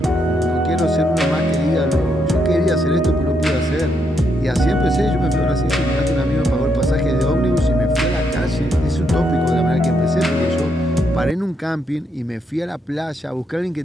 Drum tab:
HH |xxxxxx|xxxxxx|xxxxxx|xxxxxx|
CP |---x--|---x--|---x--|---x--|
BD |o----o|o-o--o|o----o|o-o--o|

HH |xxxxxx|
CP |---x--|
BD |o----o|